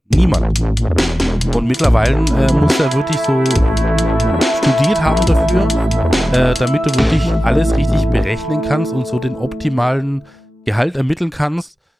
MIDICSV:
0, 0, Header, 1, 5, 480
1, 0, Start_track
1, 0, Tempo, 428571
1, 143, Time_signature, 4, 2, 24, 8
1, 12834, End_track
2, 0, Start_track
2, 0, Title_t, "Synth texture"
2, 0, Program_c, 0, 99
2, 3984, Note_on_c, 0, 76, 89
2, 7834, Note_off_c, 0, 76, 0
2, 12834, End_track
3, 0, Start_track
3, 0, Title_t, "Ambient pad"
3, 0, Program_c, 1, 92
3, 144, Note_on_c, 1, 64, 81
3, 146, Note_on_c, 1, 57, 82
3, 7811, Note_off_c, 1, 57, 0
3, 7811, Note_off_c, 1, 64, 0
3, 7824, Note_on_c, 1, 57, 80
3, 7824, Note_on_c, 1, 64, 85
3, 11884, Note_off_c, 1, 64, 0
3, 11885, Note_off_c, 1, 57, 0
3, 12834, End_track
4, 0, Start_track
4, 0, Title_t, "Wobble bass"
4, 0, Program_c, 2, 39
4, 142, Note_on_c, 2, 33, 96
4, 975, Note_off_c, 2, 33, 0
4, 990, Note_on_c, 2, 40, 104
4, 1093, Note_off_c, 2, 40, 0
4, 1101, Note_on_c, 2, 28, 91
4, 1808, Note_off_c, 2, 28, 0
4, 2062, Note_on_c, 2, 33, 99
4, 2895, Note_off_c, 2, 33, 0
4, 2911, Note_on_c, 2, 40, 100
4, 3014, Note_off_c, 2, 40, 0
4, 3982, Note_on_c, 2, 33, 99
4, 4815, Note_off_c, 2, 33, 0
4, 4832, Note_on_c, 2, 40, 106
4, 4934, Note_off_c, 2, 40, 0
4, 5662, Note_on_c, 2, 33, 89
4, 5885, Note_off_c, 2, 33, 0
4, 5903, Note_on_c, 2, 33, 97
4, 6736, Note_off_c, 2, 33, 0
4, 6752, Note_on_c, 2, 40, 106
4, 6854, Note_off_c, 2, 40, 0
4, 6863, Note_on_c, 2, 28, 105
4, 7085, Note_off_c, 2, 28, 0
4, 7102, Note_on_c, 2, 28, 94
4, 7325, Note_off_c, 2, 28, 0
4, 7824, Note_on_c, 2, 33, 95
4, 9218, Note_off_c, 2, 33, 0
4, 12834, End_track
5, 0, Start_track
5, 0, Title_t, "Drums"
5, 142, Note_on_c, 9, 36, 116
5, 142, Note_on_c, 9, 42, 83
5, 254, Note_off_c, 9, 36, 0
5, 254, Note_off_c, 9, 42, 0
5, 382, Note_on_c, 9, 42, 56
5, 494, Note_off_c, 9, 42, 0
5, 623, Note_on_c, 9, 42, 85
5, 735, Note_off_c, 9, 42, 0
5, 863, Note_on_c, 9, 42, 53
5, 975, Note_off_c, 9, 42, 0
5, 1102, Note_on_c, 9, 38, 119
5, 1102, Note_on_c, 9, 42, 85
5, 1214, Note_off_c, 9, 38, 0
5, 1214, Note_off_c, 9, 42, 0
5, 1342, Note_on_c, 9, 38, 62
5, 1342, Note_on_c, 9, 42, 56
5, 1454, Note_off_c, 9, 38, 0
5, 1454, Note_off_c, 9, 42, 0
5, 1582, Note_on_c, 9, 42, 84
5, 1694, Note_off_c, 9, 42, 0
5, 1712, Note_on_c, 9, 42, 38
5, 1824, Note_off_c, 9, 42, 0
5, 1952, Note_on_c, 9, 42, 55
5, 2007, Note_off_c, 9, 42, 0
5, 2007, Note_on_c, 9, 42, 69
5, 2062, Note_off_c, 9, 42, 0
5, 2062, Note_on_c, 9, 36, 123
5, 2062, Note_on_c, 9, 42, 82
5, 2174, Note_off_c, 9, 36, 0
5, 2174, Note_off_c, 9, 42, 0
5, 2302, Note_on_c, 9, 42, 57
5, 2414, Note_off_c, 9, 42, 0
5, 2543, Note_on_c, 9, 42, 85
5, 2655, Note_off_c, 9, 42, 0
5, 2783, Note_on_c, 9, 42, 56
5, 2895, Note_off_c, 9, 42, 0
5, 3023, Note_on_c, 9, 38, 123
5, 3023, Note_on_c, 9, 42, 85
5, 3135, Note_off_c, 9, 38, 0
5, 3135, Note_off_c, 9, 42, 0
5, 3264, Note_on_c, 9, 42, 57
5, 3376, Note_off_c, 9, 42, 0
5, 3502, Note_on_c, 9, 42, 87
5, 3614, Note_off_c, 9, 42, 0
5, 3632, Note_on_c, 9, 42, 39
5, 3744, Note_off_c, 9, 42, 0
5, 3872, Note_on_c, 9, 42, 54
5, 3927, Note_off_c, 9, 42, 0
5, 3927, Note_on_c, 9, 42, 69
5, 3981, Note_off_c, 9, 42, 0
5, 3981, Note_on_c, 9, 42, 79
5, 3982, Note_on_c, 9, 36, 127
5, 4093, Note_off_c, 9, 42, 0
5, 4094, Note_off_c, 9, 36, 0
5, 4223, Note_on_c, 9, 42, 53
5, 4335, Note_off_c, 9, 42, 0
5, 4463, Note_on_c, 9, 42, 82
5, 4575, Note_off_c, 9, 42, 0
5, 4702, Note_on_c, 9, 42, 54
5, 4814, Note_off_c, 9, 42, 0
5, 4942, Note_on_c, 9, 38, 125
5, 4942, Note_on_c, 9, 42, 82
5, 5054, Note_off_c, 9, 38, 0
5, 5054, Note_off_c, 9, 42, 0
5, 5182, Note_on_c, 9, 38, 67
5, 5182, Note_on_c, 9, 42, 56
5, 5294, Note_off_c, 9, 38, 0
5, 5294, Note_off_c, 9, 42, 0
5, 5422, Note_on_c, 9, 42, 83
5, 5534, Note_off_c, 9, 42, 0
5, 5551, Note_on_c, 9, 42, 37
5, 5663, Note_off_c, 9, 42, 0
5, 5792, Note_on_c, 9, 42, 53
5, 5847, Note_off_c, 9, 42, 0
5, 5847, Note_on_c, 9, 42, 69
5, 5903, Note_off_c, 9, 42, 0
5, 5903, Note_on_c, 9, 36, 125
5, 5903, Note_on_c, 9, 42, 79
5, 6015, Note_off_c, 9, 36, 0
5, 6015, Note_off_c, 9, 42, 0
5, 6143, Note_on_c, 9, 42, 54
5, 6255, Note_off_c, 9, 42, 0
5, 6383, Note_on_c, 9, 42, 82
5, 6495, Note_off_c, 9, 42, 0
5, 6623, Note_on_c, 9, 42, 52
5, 6735, Note_off_c, 9, 42, 0
5, 6863, Note_on_c, 9, 38, 126
5, 6863, Note_on_c, 9, 42, 77
5, 6975, Note_off_c, 9, 38, 0
5, 6975, Note_off_c, 9, 42, 0
5, 7103, Note_on_c, 9, 42, 54
5, 7215, Note_off_c, 9, 42, 0
5, 7343, Note_on_c, 9, 42, 83
5, 7455, Note_off_c, 9, 42, 0
5, 7472, Note_on_c, 9, 42, 36
5, 7584, Note_off_c, 9, 42, 0
5, 7712, Note_on_c, 9, 42, 52
5, 7768, Note_off_c, 9, 42, 0
5, 7768, Note_on_c, 9, 42, 67
5, 7823, Note_on_c, 9, 38, 107
5, 7823, Note_on_c, 9, 43, 110
5, 7823, Note_on_c, 9, 46, 91
5, 7880, Note_off_c, 9, 42, 0
5, 7935, Note_off_c, 9, 38, 0
5, 7935, Note_off_c, 9, 43, 0
5, 7935, Note_off_c, 9, 46, 0
5, 12834, End_track
0, 0, End_of_file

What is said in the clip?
Niemand. Und mittlerweile äh, musst du wirklich so äh, studiert haben dafür, äh, damit du wirklich alles richtig berechnen kannst und so den optimalen Gehalt ermitteln kannst.